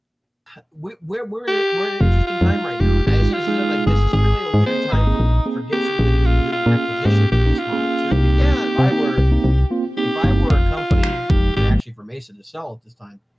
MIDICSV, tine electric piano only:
0, 0, Header, 1, 2, 480
1, 0, Start_track
1, 0, Key_signature, -4, "minor"
1, 0, Tempo, 530973
1, 1815, Time_signature, 4, 2, 24, 8
1, 10669, End_track
2, 0, Start_track
2, 0, Title_t, "Tine electric piano"
2, 0, Program_c, 0, 4
2, 2179, Note_on_c, 0, 56, 74
2, 2181, Note_on_c, 0, 63, 66
2, 2183, Note_on_c, 0, 65, 81
2, 2339, Note_off_c, 0, 56, 0
2, 2340, Note_off_c, 0, 63, 0
2, 2341, Note_off_c, 0, 65, 0
2, 2533, Note_on_c, 0, 56, 80
2, 2536, Note_on_c, 0, 63, 72
2, 2538, Note_on_c, 0, 65, 90
2, 2702, Note_off_c, 0, 56, 0
2, 2703, Note_off_c, 0, 63, 0
2, 2704, Note_off_c, 0, 65, 0
2, 2901, Note_on_c, 0, 56, 77
2, 2903, Note_on_c, 0, 63, 69
2, 2905, Note_on_c, 0, 65, 81
2, 3004, Note_off_c, 0, 56, 0
2, 3005, Note_off_c, 0, 63, 0
2, 3006, Note_off_c, 0, 65, 0
2, 3140, Note_on_c, 0, 56, 78
2, 3143, Note_on_c, 0, 63, 74
2, 3145, Note_on_c, 0, 68, 90
2, 3573, Note_off_c, 0, 56, 0
2, 3575, Note_off_c, 0, 63, 0
2, 3576, Note_off_c, 0, 68, 0
2, 4214, Note_on_c, 0, 58, 75
2, 4216, Note_on_c, 0, 60, 66
2, 4218, Note_on_c, 0, 68, 83
2, 4382, Note_off_c, 0, 58, 0
2, 4383, Note_off_c, 0, 60, 0
2, 4384, Note_off_c, 0, 68, 0
2, 4582, Note_on_c, 0, 58, 72
2, 4584, Note_on_c, 0, 60, 67
2, 4586, Note_on_c, 0, 68, 82
2, 4741, Note_off_c, 0, 58, 0
2, 4741, Note_off_c, 0, 60, 0
2, 4743, Note_off_c, 0, 68, 0
2, 4933, Note_on_c, 0, 58, 70
2, 4935, Note_on_c, 0, 60, 69
2, 4938, Note_on_c, 0, 68, 80
2, 5050, Note_off_c, 0, 58, 0
2, 5050, Note_off_c, 0, 60, 0
2, 5052, Note_off_c, 0, 68, 0
2, 5175, Note_on_c, 0, 58, 68
2, 5177, Note_on_c, 0, 60, 65
2, 5180, Note_on_c, 0, 68, 76
2, 5291, Note_off_c, 0, 58, 0
2, 5291, Note_off_c, 0, 60, 0
2, 5293, Note_off_c, 0, 68, 0
2, 5414, Note_on_c, 0, 58, 77
2, 5417, Note_on_c, 0, 61, 69
2, 5418, Note_on_c, 0, 68, 85
2, 5895, Note_off_c, 0, 58, 0
2, 5896, Note_off_c, 0, 61, 0
2, 5897, Note_off_c, 0, 68, 0
2, 6020, Note_on_c, 0, 58, 76
2, 6023, Note_on_c, 0, 61, 71
2, 6026, Note_on_c, 0, 68, 86
2, 6180, Note_off_c, 0, 58, 0
2, 6181, Note_off_c, 0, 61, 0
2, 6183, Note_off_c, 0, 68, 0
2, 6373, Note_on_c, 0, 58, 79
2, 6375, Note_on_c, 0, 61, 77
2, 6377, Note_on_c, 0, 68, 93
2, 6542, Note_off_c, 0, 58, 0
2, 6543, Note_off_c, 0, 61, 0
2, 6544, Note_off_c, 0, 68, 0
2, 6742, Note_on_c, 0, 58, 76
2, 6744, Note_on_c, 0, 61, 72
2, 6746, Note_on_c, 0, 63, 87
2, 6844, Note_off_c, 0, 58, 0
2, 6845, Note_off_c, 0, 61, 0
2, 6847, Note_off_c, 0, 63, 0
2, 6980, Note_on_c, 0, 58, 77
2, 6983, Note_on_c, 0, 61, 73
2, 6985, Note_on_c, 0, 68, 90
2, 7323, Note_off_c, 0, 58, 0
2, 7334, Note_on_c, 0, 58, 74
2, 7336, Note_off_c, 0, 61, 0
2, 7336, Note_on_c, 0, 60, 72
2, 7337, Note_off_c, 0, 68, 0
2, 7338, Note_on_c, 0, 63, 82
2, 7916, Note_off_c, 0, 58, 0
2, 7918, Note_off_c, 0, 60, 0
2, 7919, Note_off_c, 0, 63, 0
2, 8055, Note_on_c, 0, 58, 86
2, 8057, Note_on_c, 0, 60, 78
2, 8059, Note_on_c, 0, 63, 94
2, 8223, Note_off_c, 0, 58, 0
2, 8224, Note_off_c, 0, 60, 0
2, 8225, Note_off_c, 0, 63, 0
2, 8420, Note_on_c, 0, 58, 88
2, 8422, Note_on_c, 0, 60, 81
2, 8425, Note_on_c, 0, 63, 94
2, 8580, Note_off_c, 0, 58, 0
2, 8581, Note_off_c, 0, 60, 0
2, 8582, Note_off_c, 0, 63, 0
2, 8773, Note_on_c, 0, 58, 84
2, 8775, Note_on_c, 0, 60, 81
2, 8778, Note_on_c, 0, 65, 94
2, 8889, Note_off_c, 0, 58, 0
2, 8890, Note_off_c, 0, 60, 0
2, 8892, Note_off_c, 0, 65, 0
2, 9015, Note_on_c, 0, 58, 70
2, 9016, Note_on_c, 0, 60, 64
2, 9019, Note_on_c, 0, 63, 76
2, 9130, Note_off_c, 0, 58, 0
2, 9131, Note_off_c, 0, 60, 0
2, 9133, Note_off_c, 0, 63, 0
2, 9253, Note_on_c, 0, 58, 80
2, 9256, Note_on_c, 0, 60, 74
2, 9258, Note_on_c, 0, 63, 89
2, 9494, Note_off_c, 0, 58, 0
2, 9496, Note_off_c, 0, 60, 0
2, 9497, Note_off_c, 0, 63, 0
2, 9862, Note_on_c, 0, 53, 76
2, 9864, Note_on_c, 0, 56, 71
2, 9867, Note_on_c, 0, 63, 87
2, 10021, Note_off_c, 0, 53, 0
2, 10022, Note_off_c, 0, 56, 0
2, 10023, Note_off_c, 0, 63, 0
2, 10213, Note_on_c, 0, 53, 81
2, 10216, Note_on_c, 0, 56, 74
2, 10218, Note_on_c, 0, 63, 94
2, 10382, Note_off_c, 0, 53, 0
2, 10383, Note_off_c, 0, 56, 0
2, 10384, Note_off_c, 0, 63, 0
2, 10579, Note_on_c, 0, 53, 76
2, 10581, Note_on_c, 0, 56, 70
2, 10584, Note_on_c, 0, 58, 83
2, 10669, Note_off_c, 0, 53, 0
2, 10669, Note_off_c, 0, 56, 0
2, 10669, Note_off_c, 0, 58, 0
2, 10669, End_track
0, 0, End_of_file